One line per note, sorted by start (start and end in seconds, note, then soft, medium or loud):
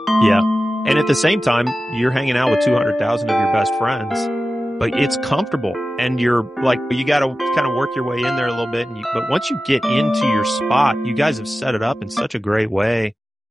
0.07 0.85 A3 medium
0.07 1.63 C6 loud
0.89 2.44 F4 medium
0.89 2.44 A4 medium
1.67 2.44 A5 loud
2.47 3.27 D4 medium
2.47 3.26 D5 loud
3.29 4.07 F4 medium
3.29 4.07 A4 medium
3.29 4.07 G5 loud
4.11 4.91 A#3 medium
4.11 4.89 G4 soft
4.11 4.89 A#4 soft
4.11 4.90 F5 medium
4.92 5.73 C4 medium
4.92 6.53 C5 medium
5.75 6.53 F4 soft
5.75 6.53 A4 soft
6.57 7.36 C4 medium
6.57 7.35 E4 soft
6.57 7.35 G4 soft
7.40 8.22 F4 medium
7.40 8.19 C5 medium
7.40 8.19 C6 medium
8.23 9.82 F4 soft
8.23 9.00 F5 medium
8.23 9.00 F6 medium
9.03 9.79 E5 medium
9.03 9.79 E6 medium
9.83 12.13 A3 medium
9.83 10.19 D5 medium
9.83 10.20 D6 medium
10.21 12.14 C5 medium
10.21 12.13 C6 medium
10.61 12.17 F4 medium
12.17 12.25 A#3 medium
12.17 12.25 D5 medium
12.17 12.25 D6 medium